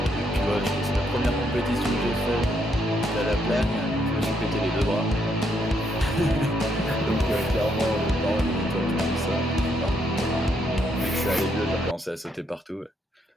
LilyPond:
<<
  \new Staff \with { instrumentName = "Overdriven electric guitar" } { \time 4/4 \key a \mixolydian \tempo 4 = 101 <g, d g b d'>8 <g b d'>8 <d g b d'>8 <g b d'>4. <d g b d'>8 <g b d'>8 | <a, e a cis' e'>8 <a cis' e'>8 <e a cis' e'>8 <a cis' e'>4. <e a cis' e'>8 <a cis' e'>8 | <a, e a cis' e'>8 <a cis' e'>8 <e a cis' e'>8 <a cis' e'>4. <e a cis' e'>8 <a cis' e'>8 | <e g b e'>8 <g b e'>8 <e g b e'>8 <g b e'>4. <e g b e'>8 <g b e'>8 |
<e g b e'>8 <g b e'>8 <e g b e'>8 <g b e'>4. <e g b e'>8 <g b e'>8 | }
  \new Staff \with { instrumentName = "Picked electric bass" } { \clef bass \time 4/4 \key a \mixolydian g,,8 g,,8 g,,8 g,,8 d,8 g,,8 g,,8 g,,8 | a,,8 a,,8 a,,8 a,,8 a,,8 d,8 a,,8 a,,8 | a,,8 a,,8 a,,8 a,,8 e,,8 a,,8 a,,8 d,8 | e,,8 e,,8 e,,8 e,,8 e,,8 a,,8 e,,8 e,,8 |
e,,8 e,,8 e,,8 e,,8 b,,8 e,,8 e,,8 e,,8 | }
  \new DrumStaff \with { instrumentName = "Drums" } \drummode { \time 4/4 <cymc bd>8 bd8 <cymc sn>8 bd8 <cymc bd>4 <cymc sn>4 | <cymc bd>8 bd8 <cymc sn>8 bd8 <cymc bd>4 <cymc sn>4 | <cymc bd>8 bd8 <cymc sn>8 bd8 <cymc bd>8 bd8 <cymc sn>4 | <cymc bd>8 bd8 <cymc sn>8 bd8 <cymc bd>4 <cymc sn>4 |
<cymc bd>8 bd8 <cymc sn>8 bd8 <cymc bd>4 <cymc sn>4 | }
>>